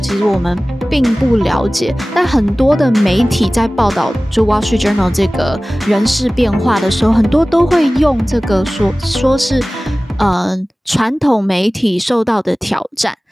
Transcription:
Already playing: G3 C4 E4 B4
0.09 muted clean electric guitar stroke, snare, clap
0.22 E4
0.33 C2 C4, kick
0.57 C3, muted clean electric guitar stroke, kick
0.69 C4
0.81 G3 B3 C4 E4 B4, kick
0.93 C2
1.05 D4, snare, clap
1.17 D2, muted clean electric guitar stroke
1.29 A#1
1.41 B1 E4
1.53 C2 G3 C4 E4 B4
1.76 muted clean electric guitar stroke
1.88 C2 D4
2.00 muted clean electric guitar stroke, snare, clap
2.12 E4
2.24 E2 C4, kick
2.48 muted clean electric guitar stroke, kick
2.60 C2 C4
2.72 C3 G3 B3 C4 E4 B4
2.95 snare, clap
3.07 C2 B3
3.19 F1 G3 C4 F4 A4, muted clean electric guitar stroke
3.31 E1 C4
3.43 F4, kick
3.67 muted clean electric guitar stroke
3.79 F1 D4
3.90 muted clean electric guitar stroke, snare, clap
4.03 E4
4.15 F1 C4, kick
4.39 F2, muted clean electric guitar stroke, kick
4.50 C4
4.62 G3 A3 C4 F4 A4, kick
4.74 F1
4.86 D4, snare, clap
4.98 G1, muted clean electric guitar stroke
5.10 D#1
5.22 E1 E4
5.34 F1 G3 C4 F4 A4
5.58 muted clean electric guitar stroke
5.70 F1 D4
5.81 muted clean electric guitar stroke, snare, clap
5.93 E4
6.05 A1 C4, kick
6.29 muted clean electric guitar stroke, kick
6.41 F1 C4
6.53 F2 G3 A3 C4 F4 A4
6.76 snare, clap
6.89 F1 A3
7.01 muted clean electric guitar stroke, kick
7.12 F#1 C4
7.24 G1 G3 B3 D4 B4, kick
7.48 muted clean electric guitar stroke
7.60 G1 D4
7.71 muted clean electric guitar stroke, snare, clap
7.84 E4
7.96 G1 D4, kick
8.20 G2, muted clean electric guitar stroke, kick
8.31 D4
8.43 G3 B3 D4 D5, kick
8.55 G1
8.67 D4, snare, clap
8.79 A1, muted clean electric guitar stroke
8.91 F1
9.03 F#1 E4
9.14 G1 G3 B3 D4 B4
9.38 muted clean electric guitar stroke
9.50 G1 D4
9.62 muted clean electric guitar stroke, snare, clap
9.74 E4
9.86 B1 D4, kick
10.10 muted clean electric guitar stroke, kick
10.22 G1 D4

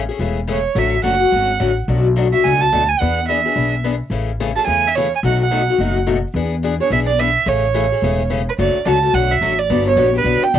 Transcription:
0.09 A3 C#4 G#4
0.19 E1 C#3 E3 A3 C#4 G#4
0.47 C#3 E3 A3 C#4 G#4 C#5
0.75 A1 D3 F#3 A3 C#4 F#4 E5
1.03 F#1 D3 F#3 A3 C#4 F#4 F#5
1.20 A3 C#4 F#4
1.31 G#1 D3 F#3 A3 C#4 F#4
1.59 A1 D3 F#3 A3 C#4 F#4
1.88 B1 B2 F#3 A3 D4 F#4
2.16 B2 F#3 A3 D4 F#4
2.32 A3 D4 F#4 E5
2.44 C#2 B2 F#3 A3 D4 F#4 G#5
2.61 A5
2.72 D2 B2 F#3 A3 D4 F#4
2.89 G#5
3.00 E2 E3 B3 D4 G#4 F#5
3.28 E3 B3 D4 G#4 E5
3.46 B3 D4 G#4
3.56 B1 E3 B3 D4 G#4
3.84 E3 B3 D4 G#4
4.10 A1 C#3 E3 A3 C#4 G#4
4.40 C#3 E3 A3 C#4 G#4
4.56 A3 C#4 G#4 A5
4.66 E2 C#3 E3 A3 C#4 G#4 G#5
4.87 E5
4.95 C#3 E3 A3 C#4 G#4 C#5
5.15 G#5
5.23 B1 B2 F#3 A3 D#4 F#4 F#5
5.42 F#5
5.51 B2 F#3 A3 D#4 F#4
5.70 A3 D#4 F#4
5.78 F#1 B2 F#3 A3 D#4 F#4
6.06 B2 F#3 A3 D#4 F#4
6.34 E2 E3 B3 D4 G#4
6.63 E3 B3 D4 G#4
6.80 B3 D4 G#4 C#5
6.90 B1 E3 B3 D4 G#4 E5
7.07 D5
7.19 E3 B3 D4 G#4 E5
7.46 A1 C#3 E3 A3 C#4 G#4 C#5
7.74 C#3 E3 A3 C#4 G#4
7.92 A3 C#4 G#4
8.02 E1 C#3 E3 A3 C#4 G#4
8.30 C#3 E3 A3 C#4 G#4
8.49 B4
8.58 F#1 D3 F#3 A3 C#4 F#4 D5
8.86 C#2 D3 F#3 A3 C#4 F#4 A5
9.02 A3 C#4 F#4
9.13 B1 D3 F#3 A3 C#4 F#4 F#5
9.32 E5
9.41 A1 D3 F#3 A3 C#4 F#4
9.59 D5
9.69 G1 D3 F#3 B3 D4 G4
9.88 C#5
9.96 A#1 D3 F#3 B3 D4 G4
10.14 B3 D4 G4
10.18 B4
10.24 B1 D3 F#3 B3 D4 G4
10.42 G5, muted upright bass stroke
10.54 C#2 D3 F#3 B3 D4 G4

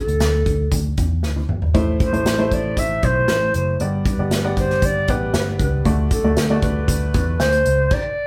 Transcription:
Already playing: A4
0.08 D2, closed hi-hat
0.20 D2, snare, closed hi-hat
0.46 D2, kick, closed hi-hat
0.72 D2, kick, closed hi-hat
0.97 E2, kick, closed hi-hat
1.23 D2, snare
1.36 high tom
1.49 G#1, mid tom
1.62 floor tom
1.74 A1 A2 A3 E4 C5, kick, closed hi-hat
2.00 C5, kick, closed hi-hat
2.13 A1 A3 E4 C5, closed hi-hat
2.25 A1, snare, closed hi-hat
2.38 A3 E4 C5
2.51 A1 D5, kick, closed hi-hat
2.77 A1 E5, kick, closed hi-hat
3.03 B1 C5, kick, closed hi-hat
3.28 A1, snare, closed hi-hat
3.54 F#1 C5, closed hi-hat
3.80 G1 G2 B3 G4 D5, closed hi-hat
4.05 B4, kick, closed hi-hat
4.18 G1 B3 G4 D5
4.31 G1, snare, closed hi-hat
4.44 B3 G4 D5
4.57 G1 C5, kick, closed hi-hat
4.70 snare
4.82 G1 D5, kick, closed hi-hat
5.08 A1 B3 G4 B4 D5, kick, closed hi-hat
5.34 G1, snare, closed hi-hat
5.59 C#2 B4, kick, closed hi-hat
5.85 D2 D3 A3 F#4 D5, kick, closed hi-hat
6.11 A4, kick, closed hi-hat
6.24 D2 A3 F#4 D5
6.37 D2, snare, closed hi-hat
6.50 A3 F#4 D5
6.62 D2 B4, kick, closed hi-hat
6.88 D2, kick, closed hi-hat
7.14 E2, kick, closed hi-hat
7.40 D2 C5, snare, closed hi-hat
7.52 closed hi-hat
7.66 C#2, closed hi-hat
7.91 D5, kick, crash

